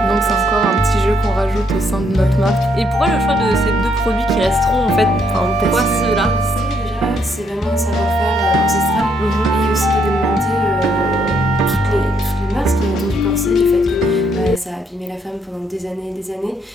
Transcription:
Already playing: G1 A4 F5
0.17 ride
0.31 hi-hat pedal, ride
0.63 F3 A#3 D4, muted upright bass stroke, ride
0.77 G1, ride
1.23 hi-hat pedal, ride
1.54 snare
1.68 F3 A#3 D4, ride
2.00 A#1
2.14 C2 A#4 D5, ride
2.45 F5, snare, ride
2.60 hi-hat pedal
2.94 G5
3.06 G3 A#3 D#4, hi-hat pedal, ride
3.37 A#1 A5, ride
3.51 G1 G3 A#3 D#4 A#5, ride
3.86 A#5
3.97 F5, hi-hat pedal, ride
4.28 G3 A#3 D#4, snare
4.42 F1 G5, hi-hat pedal, ride
4.88 G1 F3 A#3 D4 D5 G5, ride
5.19 F5, kick, ride
5.34 hi-hat pedal
5.65 F3 A#3 D4, kick, ride
5.79 hi-hat pedal, ride
6.25 G1, ride
6.56 snare
6.70 hi-hat pedal, ride
7.01 F3 A#3 D4
7.16 D2, hi-hat pedal, ride
7.48 ride
7.62 D#2 A#4, ride
7.66 D5
7.93 F5, snare, ride
8.07 hi-hat pedal
8.39 G5, ride
8.54 D#3 G3 A#3 D4, hi-hat pedal, ride
8.85 A5, ride
8.99 D2 A4 C6, ride
9.30 snare
9.45 D3 A3 C4 F#4, hi-hat pedal, ride
9.49 A5
9.60 snare
9.75 snare, ride
9.81 G5
9.90 F#5, ride
10.23 G3 D4 F4 A#4 G5
10.36 G1 A#4, ride
10.82 G3 D4 F4 A#4, hi-hat pedal, ride
11.13 ride
11.27 F1, hi-hat pedal, ride
11.59 G3 D4 F4 A#4, ride
11.73 G1, ride
12.19 hi-hat pedal, ride
12.50 ride
12.65 D2 G3 D4 F4 A#4
12.80 snare
12.95 snare
13.10 G1 D4, kick, crash
13.44 F4
13.55 hi-hat pedal, ride
13.86 G4, kick, ride
14.01 D2 F3 A#3 D4, hi-hat pedal
14.32 A4, snare, ride
14.46 G1 A#4, ride

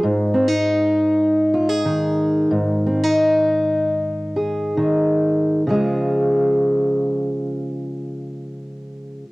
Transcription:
0.03 G#2
0.34 C4
0.48 D#4
1.54 F4
1.69 G#4
1.85 D#3
2.51 G#2
2.86 C4
3.03 D#4
4.36 G#4
4.77 D#3
5.67 C#3 F3 G#3
5.73 F4 G#4

